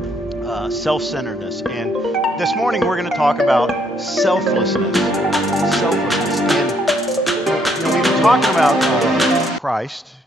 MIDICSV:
0, 0, Header, 1, 10, 480
1, 0, Start_track
1, 0, Tempo, 387097
1, 376, Time_signature, 4, 2, 24, 8
1, 11883, End_track
2, 0, Start_track
2, 0, Title_t, "Synth pluck"
2, 0, Program_c, 0, 84
2, 2659, Note_on_c, 0, 79, 90
2, 2753, Note_off_c, 0, 79, 0
2, 2777, Note_on_c, 0, 82, 85
2, 2888, Note_off_c, 0, 82, 0
2, 3017, Note_on_c, 0, 79, 83
2, 3095, Note_off_c, 0, 79, 0
2, 3141, Note_on_c, 0, 79, 74
2, 3215, Note_off_c, 0, 79, 0
2, 3859, Note_on_c, 0, 77, 89
2, 3953, Note_off_c, 0, 77, 0
2, 4214, Note_on_c, 0, 74, 87
2, 4327, Note_off_c, 0, 74, 0
2, 4579, Note_on_c, 0, 79, 88
2, 4687, Note_off_c, 0, 79, 0
2, 5174, Note_on_c, 0, 74, 89
2, 5287, Note_off_c, 0, 74, 0
2, 5537, Note_on_c, 0, 72, 83
2, 5613, Note_off_c, 0, 72, 0
2, 5656, Note_on_c, 0, 72, 71
2, 5734, Note_off_c, 0, 72, 0
2, 6500, Note_on_c, 0, 79, 88
2, 6593, Note_off_c, 0, 79, 0
2, 6614, Note_on_c, 0, 82, 89
2, 6727, Note_off_c, 0, 82, 0
2, 6856, Note_on_c, 0, 79, 85
2, 6934, Note_off_c, 0, 79, 0
2, 6975, Note_on_c, 0, 79, 75
2, 7052, Note_off_c, 0, 79, 0
2, 7699, Note_on_c, 0, 77, 86
2, 7793, Note_off_c, 0, 77, 0
2, 7817, Note_on_c, 0, 77, 88
2, 7928, Note_off_c, 0, 77, 0
2, 8415, Note_on_c, 0, 79, 85
2, 8511, Note_off_c, 0, 79, 0
2, 8531, Note_on_c, 0, 74, 86
2, 8646, Note_off_c, 0, 74, 0
2, 8775, Note_on_c, 0, 72, 83
2, 8853, Note_off_c, 0, 72, 0
2, 8895, Note_on_c, 0, 72, 75
2, 8972, Note_off_c, 0, 72, 0
2, 10336, Note_on_c, 0, 79, 89
2, 10431, Note_off_c, 0, 79, 0
2, 10452, Note_on_c, 0, 82, 93
2, 10566, Note_off_c, 0, 82, 0
2, 10692, Note_on_c, 0, 79, 87
2, 10772, Note_off_c, 0, 79, 0
2, 10816, Note_on_c, 0, 79, 78
2, 10893, Note_off_c, 0, 79, 0
2, 11536, Note_on_c, 0, 77, 90
2, 11631, Note_off_c, 0, 77, 0
2, 11883, End_track
3, 0, Start_track
3, 0, Title_t, "Supersaw synth"
3, 0, Program_c, 1, 81
3, 6134, Note_on_c, 1, 55, 80
3, 6134, Note_on_c, 1, 62, 71
3, 6135, Note_on_c, 1, 70, 68
3, 6135, Note_on_c, 1, 77, 70
3, 6135, Note_on_c, 1, 81, 87
3, 7307, Note_off_c, 1, 55, 0
3, 7307, Note_off_c, 1, 62, 0
3, 7307, Note_off_c, 1, 70, 0
3, 7307, Note_off_c, 1, 77, 0
3, 7307, Note_off_c, 1, 81, 0
3, 7335, Note_on_c, 1, 70, 85
3, 7335, Note_on_c, 1, 77, 88
3, 7336, Note_on_c, 1, 55, 92
3, 7336, Note_on_c, 1, 62, 81
3, 7337, Note_on_c, 1, 81, 101
3, 8027, Note_off_c, 1, 55, 0
3, 8027, Note_off_c, 1, 70, 0
3, 8027, Note_off_c, 1, 77, 0
3, 8028, Note_off_c, 1, 62, 0
3, 8028, Note_off_c, 1, 81, 0
3, 8056, Note_on_c, 1, 70, 68
3, 8057, Note_on_c, 1, 63, 75
3, 8057, Note_on_c, 1, 74, 66
3, 8057, Note_on_c, 1, 77, 67
3, 8057, Note_on_c, 1, 79, 69
3, 8057, Note_on_c, 1, 81, 80
3, 8181, Note_off_c, 1, 63, 0
3, 8181, Note_off_c, 1, 70, 0
3, 8181, Note_off_c, 1, 74, 0
3, 8181, Note_off_c, 1, 77, 0
3, 8181, Note_off_c, 1, 79, 0
3, 8181, Note_off_c, 1, 81, 0
3, 9254, Note_on_c, 1, 63, 95
3, 9254, Note_on_c, 1, 74, 91
3, 9254, Note_on_c, 1, 77, 86
3, 9254, Note_on_c, 1, 79, 86
3, 9254, Note_on_c, 1, 84, 107
3, 9255, Note_on_c, 1, 70, 91
3, 9380, Note_off_c, 1, 63, 0
3, 9380, Note_off_c, 1, 74, 0
3, 9380, Note_off_c, 1, 77, 0
3, 9380, Note_off_c, 1, 79, 0
3, 9380, Note_off_c, 1, 84, 0
3, 9381, Note_off_c, 1, 70, 0
3, 9734, Note_on_c, 1, 74, 82
3, 9735, Note_on_c, 1, 60, 91
3, 9735, Note_on_c, 1, 72, 79
3, 9735, Note_on_c, 1, 75, 82
3, 9735, Note_on_c, 1, 84, 101
3, 9947, Note_off_c, 1, 60, 0
3, 9947, Note_off_c, 1, 72, 0
3, 9947, Note_off_c, 1, 74, 0
3, 9947, Note_off_c, 1, 75, 0
3, 9947, Note_off_c, 1, 84, 0
3, 9973, Note_on_c, 1, 72, 68
3, 9974, Note_on_c, 1, 60, 75
3, 9974, Note_on_c, 1, 74, 72
3, 9974, Note_on_c, 1, 75, 71
3, 9974, Note_on_c, 1, 82, 83
3, 11146, Note_off_c, 1, 60, 0
3, 11146, Note_off_c, 1, 72, 0
3, 11146, Note_off_c, 1, 74, 0
3, 11146, Note_off_c, 1, 75, 0
3, 11147, Note_off_c, 1, 82, 0
3, 11175, Note_on_c, 1, 60, 93
3, 11175, Note_on_c, 1, 74, 81
3, 11176, Note_on_c, 1, 82, 105
3, 11177, Note_on_c, 1, 72, 85
3, 11177, Note_on_c, 1, 75, 86
3, 11641, Note_off_c, 1, 60, 0
3, 11641, Note_off_c, 1, 74, 0
3, 11642, Note_off_c, 1, 72, 0
3, 11642, Note_off_c, 1, 75, 0
3, 11642, Note_off_c, 1, 82, 0
3, 11883, End_track
4, 0, Start_track
4, 0, Title_t, "Synth arpeggio sound"
4, 0, Program_c, 2, 84
4, 2296, Note_on_c, 2, 67, 77
4, 2340, Note_off_c, 2, 67, 0
4, 2419, Note_on_c, 2, 72, 77
4, 2489, Note_off_c, 2, 72, 0
4, 2535, Note_on_c, 2, 70, 102
4, 2579, Note_off_c, 2, 70, 0
4, 3139, Note_on_c, 2, 79, 69
4, 3244, Note_off_c, 2, 79, 0
4, 3256, Note_on_c, 2, 67, 80
4, 3300, Note_off_c, 2, 67, 0
4, 3378, Note_on_c, 2, 72, 70
4, 3448, Note_off_c, 2, 72, 0
4, 3496, Note_on_c, 2, 70, 100
4, 3539, Note_off_c, 2, 70, 0
4, 4097, Note_on_c, 2, 77, 73
4, 4203, Note_off_c, 2, 77, 0
4, 4215, Note_on_c, 2, 65, 78
4, 4259, Note_off_c, 2, 65, 0
4, 4336, Note_on_c, 2, 72, 77
4, 4407, Note_off_c, 2, 72, 0
4, 4454, Note_on_c, 2, 70, 97
4, 4499, Note_off_c, 2, 70, 0
4, 5056, Note_on_c, 2, 77, 72
4, 5163, Note_off_c, 2, 77, 0
4, 5173, Note_on_c, 2, 65, 78
4, 5218, Note_off_c, 2, 65, 0
4, 5295, Note_on_c, 2, 72, 67
4, 5367, Note_off_c, 2, 72, 0
4, 5412, Note_on_c, 2, 82, 98
4, 5523, Note_off_c, 2, 82, 0
4, 5536, Note_on_c, 2, 75, 74
4, 5607, Note_off_c, 2, 75, 0
4, 5653, Note_on_c, 2, 70, 106
4, 5727, Note_off_c, 2, 70, 0
4, 5895, Note_on_c, 2, 72, 74
4, 5968, Note_off_c, 2, 72, 0
4, 6133, Note_on_c, 2, 65, 78
4, 6178, Note_off_c, 2, 65, 0
4, 6256, Note_on_c, 2, 70, 79
4, 6327, Note_off_c, 2, 70, 0
4, 6375, Note_on_c, 2, 67, 102
4, 6419, Note_off_c, 2, 67, 0
4, 6978, Note_on_c, 2, 77, 71
4, 7083, Note_off_c, 2, 77, 0
4, 7096, Note_on_c, 2, 65, 78
4, 7139, Note_off_c, 2, 65, 0
4, 7218, Note_on_c, 2, 70, 75
4, 7288, Note_off_c, 2, 70, 0
4, 7336, Note_on_c, 2, 67, 101
4, 7380, Note_off_c, 2, 67, 0
4, 7938, Note_on_c, 2, 77, 76
4, 8044, Note_off_c, 2, 77, 0
4, 8054, Note_on_c, 2, 65, 80
4, 8099, Note_off_c, 2, 65, 0
4, 8178, Note_on_c, 2, 69, 73
4, 8248, Note_off_c, 2, 69, 0
4, 8293, Note_on_c, 2, 67, 96
4, 8338, Note_off_c, 2, 67, 0
4, 8895, Note_on_c, 2, 74, 69
4, 9002, Note_off_c, 2, 74, 0
4, 9012, Note_on_c, 2, 65, 79
4, 9058, Note_off_c, 2, 65, 0
4, 9135, Note_on_c, 2, 69, 70
4, 9207, Note_off_c, 2, 69, 0
4, 9253, Note_on_c, 2, 67, 104
4, 9298, Note_off_c, 2, 67, 0
4, 9857, Note_on_c, 2, 79, 78
4, 9963, Note_off_c, 2, 79, 0
4, 9974, Note_on_c, 2, 67, 81
4, 10019, Note_off_c, 2, 67, 0
4, 10095, Note_on_c, 2, 72, 79
4, 10167, Note_off_c, 2, 72, 0
4, 10214, Note_on_c, 2, 70, 104
4, 10259, Note_off_c, 2, 70, 0
4, 10817, Note_on_c, 2, 79, 77
4, 10923, Note_off_c, 2, 79, 0
4, 10935, Note_on_c, 2, 67, 75
4, 10979, Note_off_c, 2, 67, 0
4, 11057, Note_on_c, 2, 72, 71
4, 11128, Note_off_c, 2, 72, 0
4, 11175, Note_on_c, 2, 70, 103
4, 11219, Note_off_c, 2, 70, 0
4, 11778, Note_on_c, 2, 77, 75
4, 11883, Note_off_c, 2, 77, 0
4, 11883, End_track
5, 0, Start_track
5, 0, Title_t, "Ambient pad"
5, 0, Program_c, 3, 92
5, 0, Note_on_c, 3, 58, 81
5, 0, Note_on_c, 3, 65, 69
5, 0, Note_on_c, 3, 67, 72
5, 0, Note_on_c, 3, 74, 91
5, 356, Note_off_c, 3, 58, 0
5, 371, Note_on_c, 3, 63, 67
5, 373, Note_on_c, 3, 57, 79
5, 2019, Note_off_c, 3, 65, 0
5, 2019, Note_off_c, 3, 74, 0
5, 2037, Note_off_c, 3, 57, 0
5, 2037, Note_off_c, 3, 63, 0
5, 2053, Note_on_c, 3, 58, 78
5, 2053, Note_on_c, 3, 72, 89
5, 2054, Note_on_c, 3, 63, 75
5, 3925, Note_off_c, 3, 67, 0
5, 3975, Note_on_c, 3, 65, 74
5, 6094, Note_off_c, 3, 58, 0
5, 6094, Note_off_c, 3, 63, 0
5, 6094, Note_off_c, 3, 72, 0
5, 6114, Note_off_c, 3, 65, 0
5, 6134, Note_on_c, 3, 58, 80
5, 6135, Note_on_c, 3, 65, 76
5, 6135, Note_on_c, 3, 74, 89
5, 6136, Note_on_c, 3, 67, 76
5, 8036, Note_off_c, 3, 58, 0
5, 8053, Note_on_c, 3, 57, 83
5, 9699, Note_off_c, 3, 74, 0
5, 9700, Note_off_c, 3, 65, 0
5, 9717, Note_off_c, 3, 57, 0
5, 9737, Note_on_c, 3, 58, 84
5, 9738, Note_on_c, 3, 63, 77
5, 9738, Note_on_c, 3, 72, 95
5, 11606, Note_off_c, 3, 67, 0
5, 11638, Note_off_c, 3, 63, 0
5, 11656, Note_on_c, 3, 63, 75
5, 11656, Note_on_c, 3, 65, 76
5, 11883, Note_off_c, 3, 58, 0
5, 11883, Note_off_c, 3, 63, 0
5, 11883, Note_off_c, 3, 65, 0
5, 11883, Note_off_c, 3, 72, 0
5, 11883, End_track
6, 0, Start_track
6, 0, Title_t, "Detuned saw bass"
6, 0, Program_c, 4, 39
6, 6134, Note_on_c, 4, 31, 91
6, 7311, Note_off_c, 4, 31, 0
6, 7336, Note_on_c, 4, 31, 91
6, 8032, Note_off_c, 4, 31, 0
6, 8057, Note_on_c, 4, 39, 97
6, 8157, Note_off_c, 4, 39, 0
6, 9256, Note_on_c, 4, 39, 92
6, 9357, Note_off_c, 4, 39, 0
6, 9734, Note_on_c, 4, 36, 98
6, 9951, Note_off_c, 4, 36, 0
6, 9974, Note_on_c, 4, 36, 95
6, 11151, Note_off_c, 4, 36, 0
6, 11173, Note_on_c, 4, 36, 98
6, 11617, Note_off_c, 4, 36, 0
6, 11883, End_track
7, 0, Start_track
7, 0, Title_t, "Impact"
7, 0, Program_c, 5, 103
7, 0, Note_on_c, 5, 60, 65
7, 375, Note_off_c, 5, 60, 0
7, 11883, End_track
8, 0, Start_track
8, 0, Title_t, "Riser"
8, 0, Program_c, 6, 103
8, 6134, Note_on_c, 6, 60, 76
8, 11883, Note_off_c, 6, 60, 0
8, 11883, End_track
9, 0, Start_track
9, 0, Title_t, "Swell"
9, 0, Program_c, 7, 103
9, 5174, Note_on_c, 7, 60, 76
9, 6135, Note_off_c, 7, 60, 0
9, 11883, End_track
10, 0, Start_track
10, 0, Title_t, "Drums"
10, 2056, Note_on_c, 9, 37, 57
10, 2180, Note_off_c, 9, 37, 0
10, 3496, Note_on_c, 9, 37, 70
10, 3620, Note_off_c, 9, 37, 0
10, 4577, Note_on_c, 9, 37, 53
10, 4701, Note_off_c, 9, 37, 0
10, 5895, Note_on_c, 9, 37, 53
10, 6019, Note_off_c, 9, 37, 0
10, 6136, Note_on_c, 9, 39, 46
10, 6136, Note_on_c, 9, 42, 80
10, 6260, Note_off_c, 9, 39, 0
10, 6260, Note_off_c, 9, 42, 0
10, 6376, Note_on_c, 9, 42, 66
10, 6500, Note_off_c, 9, 42, 0
10, 6615, Note_on_c, 9, 39, 46
10, 6615, Note_on_c, 9, 42, 76
10, 6738, Note_off_c, 9, 42, 0
10, 6738, Note_on_c, 9, 42, 50
10, 6739, Note_off_c, 9, 39, 0
10, 6796, Note_off_c, 9, 42, 0
10, 6796, Note_on_c, 9, 42, 67
10, 6855, Note_off_c, 9, 42, 0
10, 6855, Note_on_c, 9, 42, 44
10, 6896, Note_off_c, 9, 42, 0
10, 6896, Note_on_c, 9, 42, 65
10, 6936, Note_off_c, 9, 42, 0
10, 6936, Note_on_c, 9, 42, 79
10, 7060, Note_off_c, 9, 42, 0
10, 7097, Note_on_c, 9, 39, 46
10, 7097, Note_on_c, 9, 42, 76
10, 7221, Note_off_c, 9, 39, 0
10, 7221, Note_off_c, 9, 42, 0
10, 7336, Note_on_c, 9, 42, 67
10, 7460, Note_off_c, 9, 42, 0
10, 7577, Note_on_c, 9, 39, 52
10, 7577, Note_on_c, 9, 42, 81
10, 7700, Note_off_c, 9, 42, 0
10, 7700, Note_on_c, 9, 42, 48
10, 7701, Note_off_c, 9, 39, 0
10, 7758, Note_off_c, 9, 42, 0
10, 7758, Note_on_c, 9, 42, 62
10, 7817, Note_off_c, 9, 42, 0
10, 7817, Note_on_c, 9, 42, 48
10, 7856, Note_off_c, 9, 42, 0
10, 7856, Note_on_c, 9, 42, 62
10, 7896, Note_off_c, 9, 42, 0
10, 7896, Note_on_c, 9, 42, 79
10, 8020, Note_off_c, 9, 42, 0
10, 8056, Note_on_c, 9, 39, 54
10, 8056, Note_on_c, 9, 42, 79
10, 8180, Note_off_c, 9, 39, 0
10, 8180, Note_off_c, 9, 42, 0
10, 8296, Note_on_c, 9, 42, 66
10, 8420, Note_off_c, 9, 42, 0
10, 8536, Note_on_c, 9, 39, 49
10, 8536, Note_on_c, 9, 42, 76
10, 8658, Note_off_c, 9, 42, 0
10, 8658, Note_on_c, 9, 42, 51
10, 8660, Note_off_c, 9, 39, 0
10, 8717, Note_off_c, 9, 42, 0
10, 8717, Note_on_c, 9, 42, 67
10, 8777, Note_off_c, 9, 42, 0
10, 8777, Note_on_c, 9, 42, 49
10, 8818, Note_off_c, 9, 42, 0
10, 8818, Note_on_c, 9, 42, 62
10, 8857, Note_off_c, 9, 42, 0
10, 8857, Note_on_c, 9, 42, 76
10, 8981, Note_off_c, 9, 42, 0
10, 9017, Note_on_c, 9, 39, 54
10, 9017, Note_on_c, 9, 42, 77
10, 9141, Note_off_c, 9, 39, 0
10, 9141, Note_off_c, 9, 42, 0
10, 9256, Note_on_c, 9, 42, 64
10, 9380, Note_off_c, 9, 42, 0
10, 9496, Note_on_c, 9, 39, 56
10, 9496, Note_on_c, 9, 42, 79
10, 9619, Note_off_c, 9, 42, 0
10, 9619, Note_on_c, 9, 42, 48
10, 9620, Note_off_c, 9, 39, 0
10, 9678, Note_off_c, 9, 42, 0
10, 9678, Note_on_c, 9, 42, 62
10, 9737, Note_off_c, 9, 42, 0
10, 9737, Note_on_c, 9, 42, 46
10, 9777, Note_off_c, 9, 42, 0
10, 9777, Note_on_c, 9, 42, 64
10, 9816, Note_off_c, 9, 42, 0
10, 9816, Note_on_c, 9, 42, 76
10, 9940, Note_off_c, 9, 42, 0
10, 9976, Note_on_c, 9, 39, 58
10, 9976, Note_on_c, 9, 42, 82
10, 10100, Note_off_c, 9, 39, 0
10, 10100, Note_off_c, 9, 42, 0
10, 10215, Note_on_c, 9, 42, 67
10, 10339, Note_off_c, 9, 42, 0
10, 10455, Note_on_c, 9, 39, 57
10, 10455, Note_on_c, 9, 42, 74
10, 10577, Note_off_c, 9, 42, 0
10, 10577, Note_on_c, 9, 42, 51
10, 10579, Note_off_c, 9, 39, 0
10, 10636, Note_off_c, 9, 42, 0
10, 10636, Note_on_c, 9, 42, 62
10, 10695, Note_off_c, 9, 42, 0
10, 10695, Note_on_c, 9, 42, 48
10, 10735, Note_off_c, 9, 42, 0
10, 10735, Note_on_c, 9, 42, 61
10, 10775, Note_off_c, 9, 42, 0
10, 10775, Note_on_c, 9, 42, 76
10, 10899, Note_off_c, 9, 42, 0
10, 10935, Note_on_c, 9, 39, 56
10, 10935, Note_on_c, 9, 42, 74
10, 11059, Note_off_c, 9, 39, 0
10, 11059, Note_off_c, 9, 42, 0
10, 11176, Note_on_c, 9, 42, 65
10, 11300, Note_off_c, 9, 42, 0
10, 11415, Note_on_c, 9, 39, 64
10, 11415, Note_on_c, 9, 42, 78
10, 11539, Note_off_c, 9, 39, 0
10, 11539, Note_off_c, 9, 42, 0
10, 11539, Note_on_c, 9, 42, 45
10, 11596, Note_off_c, 9, 42, 0
10, 11596, Note_on_c, 9, 42, 62
10, 11656, Note_off_c, 9, 42, 0
10, 11656, Note_on_c, 9, 42, 48
10, 11696, Note_off_c, 9, 42, 0
10, 11696, Note_on_c, 9, 42, 64
10, 11736, Note_off_c, 9, 42, 0
10, 11736, Note_on_c, 9, 42, 77
10, 11860, Note_off_c, 9, 42, 0
10, 11883, End_track
0, 0, End_of_file